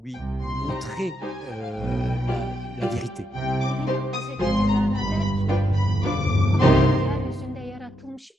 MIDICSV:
0, 0, Header, 1, 7, 480
1, 0, Start_track
1, 0, Key_signature, -3, "minor"
1, 0, Tempo, 533333
1, 135, Time_signature, 3, 2, 24, 8
1, 4454, Tempo, 559701
1, 7218, End_track
2, 0, Start_track
2, 0, Title_t, "Violin section"
2, 0, Program_c, 0, 48
2, 123, Note_on_c, 0, 79, 54
2, 195, Note_off_c, 0, 79, 0
2, 375, Note_on_c, 0, 84, 63
2, 614, Note_off_c, 0, 84, 0
2, 614, Note_on_c, 0, 82, 60
2, 1086, Note_on_c, 0, 80, 58
2, 1097, Note_off_c, 0, 82, 0
2, 1327, Note_on_c, 0, 79, 62
2, 1328, Note_off_c, 0, 80, 0
2, 1454, Note_off_c, 0, 79, 0
2, 1456, Note_on_c, 0, 77, 55
2, 1563, Note_on_c, 0, 79, 67
2, 1576, Note_off_c, 0, 77, 0
2, 2747, Note_off_c, 0, 79, 0
2, 3006, Note_on_c, 0, 79, 86
2, 3232, Note_off_c, 0, 79, 0
2, 3246, Note_on_c, 0, 86, 97
2, 3318, Note_off_c, 0, 86, 0
2, 3483, Note_on_c, 0, 84, 73
2, 3555, Note_off_c, 0, 84, 0
2, 3722, Note_on_c, 0, 87, 99
2, 3794, Note_off_c, 0, 87, 0
2, 3963, Note_on_c, 0, 84, 97
2, 4203, Note_off_c, 0, 84, 0
2, 4211, Note_on_c, 0, 82, 90
2, 4283, Note_off_c, 0, 82, 0
2, 4458, Note_on_c, 0, 83, 98
2, 4667, Note_off_c, 0, 83, 0
2, 4677, Note_on_c, 0, 83, 96
2, 4746, Note_off_c, 0, 83, 0
2, 4913, Note_on_c, 0, 79, 79
2, 4981, Note_off_c, 0, 79, 0
2, 5136, Note_on_c, 0, 83, 91
2, 5383, Note_off_c, 0, 83, 0
2, 5390, Note_on_c, 0, 86, 88
2, 5864, Note_on_c, 0, 84, 99
2, 5881, Note_off_c, 0, 86, 0
2, 6142, Note_off_c, 0, 84, 0
2, 7218, End_track
3, 0, Start_track
3, 0, Title_t, "Violin section"
3, 0, Program_c, 1, 48
3, 626, Note_on_c, 1, 72, 40
3, 627, Note_on_c, 1, 67, 37
3, 698, Note_off_c, 1, 72, 0
3, 699, Note_off_c, 1, 67, 0
3, 1099, Note_on_c, 1, 67, 42
3, 1100, Note_on_c, 1, 72, 41
3, 1171, Note_off_c, 1, 67, 0
3, 1172, Note_off_c, 1, 72, 0
3, 2051, Note_on_c, 1, 67, 53
3, 2056, Note_on_c, 1, 74, 48
3, 2123, Note_off_c, 1, 67, 0
3, 2128, Note_off_c, 1, 74, 0
3, 2529, Note_on_c, 1, 67, 54
3, 2532, Note_on_c, 1, 74, 56
3, 2601, Note_off_c, 1, 67, 0
3, 2604, Note_off_c, 1, 74, 0
3, 3484, Note_on_c, 1, 67, 61
3, 3485, Note_on_c, 1, 72, 64
3, 3556, Note_off_c, 1, 67, 0
3, 3557, Note_off_c, 1, 72, 0
3, 3957, Note_on_c, 1, 68, 60
3, 3959, Note_on_c, 1, 72, 66
3, 4029, Note_off_c, 1, 68, 0
3, 4031, Note_off_c, 1, 72, 0
3, 4917, Note_on_c, 1, 65, 62
3, 4917, Note_on_c, 1, 71, 59
3, 4985, Note_off_c, 1, 65, 0
3, 4986, Note_off_c, 1, 71, 0
3, 5387, Note_on_c, 1, 71, 57
3, 5390, Note_on_c, 1, 65, 57
3, 5456, Note_off_c, 1, 71, 0
3, 5458, Note_off_c, 1, 65, 0
3, 5875, Note_on_c, 1, 72, 76
3, 5878, Note_on_c, 1, 67, 78
3, 6148, Note_off_c, 1, 72, 0
3, 6149, Note_off_c, 1, 67, 0
3, 7218, End_track
4, 0, Start_track
4, 0, Title_t, "Viola section"
4, 0, Program_c, 2, 48
4, 614, Note_on_c, 2, 55, 39
4, 614, Note_on_c, 2, 63, 40
4, 686, Note_off_c, 2, 55, 0
4, 686, Note_off_c, 2, 63, 0
4, 1091, Note_on_c, 2, 55, 43
4, 1095, Note_on_c, 2, 63, 44
4, 1163, Note_off_c, 2, 55, 0
4, 1167, Note_off_c, 2, 63, 0
4, 2049, Note_on_c, 2, 65, 48
4, 2051, Note_on_c, 2, 55, 46
4, 2121, Note_off_c, 2, 65, 0
4, 2123, Note_off_c, 2, 55, 0
4, 2527, Note_on_c, 2, 65, 57
4, 2529, Note_on_c, 2, 55, 56
4, 2599, Note_off_c, 2, 65, 0
4, 2601, Note_off_c, 2, 55, 0
4, 3482, Note_on_c, 2, 55, 54
4, 3483, Note_on_c, 2, 63, 58
4, 3554, Note_off_c, 2, 55, 0
4, 3555, Note_off_c, 2, 63, 0
4, 3957, Note_on_c, 2, 65, 62
4, 3958, Note_on_c, 2, 53, 61
4, 4029, Note_off_c, 2, 65, 0
4, 4030, Note_off_c, 2, 53, 0
4, 4919, Note_on_c, 2, 62, 60
4, 4923, Note_on_c, 2, 53, 58
4, 4987, Note_off_c, 2, 62, 0
4, 4991, Note_off_c, 2, 53, 0
4, 5397, Note_on_c, 2, 62, 56
4, 5398, Note_on_c, 2, 53, 53
4, 5466, Note_off_c, 2, 62, 0
4, 5467, Note_off_c, 2, 53, 0
4, 5885, Note_on_c, 2, 63, 82
4, 5886, Note_on_c, 2, 51, 81
4, 6153, Note_off_c, 2, 63, 0
4, 6154, Note_off_c, 2, 51, 0
4, 7218, End_track
5, 0, Start_track
5, 0, Title_t, "Cello section"
5, 0, Program_c, 3, 48
5, 127, Note_on_c, 3, 48, 52
5, 536, Note_off_c, 3, 48, 0
5, 1579, Note_on_c, 3, 47, 66
5, 1980, Note_off_c, 3, 47, 0
5, 3014, Note_on_c, 3, 48, 82
5, 3411, Note_off_c, 3, 48, 0
5, 3967, Note_on_c, 3, 44, 71
5, 4370, Note_off_c, 3, 44, 0
5, 4446, Note_on_c, 3, 43, 80
5, 4840, Note_off_c, 3, 43, 0
5, 5883, Note_on_c, 3, 48, 91
5, 6152, Note_off_c, 3, 48, 0
5, 7218, End_track
6, 0, Start_track
6, 0, Title_t, "Timpani"
6, 0, Program_c, 4, 47
6, 4447, Note_on_c, 4, 43, 33
6, 4499, Note_off_c, 4, 43, 0
6, 4509, Note_on_c, 4, 43, 34
6, 4567, Note_off_c, 4, 43, 0
6, 4712, Note_on_c, 4, 43, 39
6, 4762, Note_off_c, 4, 43, 0
6, 4772, Note_on_c, 4, 43, 42
6, 4828, Note_off_c, 4, 43, 0
6, 4838, Note_on_c, 4, 43, 42
6, 4895, Note_off_c, 4, 43, 0
6, 4905, Note_on_c, 4, 43, 47
6, 4956, Note_off_c, 4, 43, 0
6, 4967, Note_on_c, 4, 43, 50
6, 5026, Note_off_c, 4, 43, 0
6, 5037, Note_on_c, 4, 43, 54
6, 5091, Note_off_c, 4, 43, 0
6, 5101, Note_on_c, 4, 43, 59
6, 5158, Note_off_c, 4, 43, 0
6, 5168, Note_on_c, 4, 43, 60
6, 5224, Note_off_c, 4, 43, 0
6, 5234, Note_on_c, 4, 43, 61
6, 5296, Note_off_c, 4, 43, 0
6, 5306, Note_on_c, 4, 43, 67
6, 5363, Note_off_c, 4, 43, 0
6, 5373, Note_on_c, 4, 43, 69
6, 5428, Note_off_c, 4, 43, 0
6, 5438, Note_on_c, 4, 43, 73
6, 5498, Note_off_c, 4, 43, 0
6, 5508, Note_on_c, 4, 43, 80
6, 5570, Note_off_c, 4, 43, 0
6, 5580, Note_on_c, 4, 43, 82
6, 5639, Note_off_c, 4, 43, 0
6, 5649, Note_on_c, 4, 43, 92
6, 5712, Note_off_c, 4, 43, 0
6, 5722, Note_on_c, 4, 43, 96
6, 5777, Note_off_c, 4, 43, 0
6, 5787, Note_on_c, 4, 43, 92
6, 5851, Note_off_c, 4, 43, 0
6, 5881, Note_on_c, 4, 48, 94
6, 6106, Note_off_c, 4, 48, 0
6, 7218, End_track
7, 0, Start_track
7, 0, Title_t, "Double bass section"
7, 0, Program_c, 5, 48
7, 132, Note_on_c, 5, 36, 51
7, 539, Note_off_c, 5, 36, 0
7, 1577, Note_on_c, 5, 35, 56
7, 1979, Note_off_c, 5, 35, 0
7, 3015, Note_on_c, 5, 36, 70
7, 3412, Note_off_c, 5, 36, 0
7, 3968, Note_on_c, 5, 32, 75
7, 4371, Note_off_c, 5, 32, 0
7, 4450, Note_on_c, 5, 31, 79
7, 4842, Note_off_c, 5, 31, 0
7, 5889, Note_on_c, 5, 36, 85
7, 6155, Note_off_c, 5, 36, 0
7, 7218, End_track
0, 0, End_of_file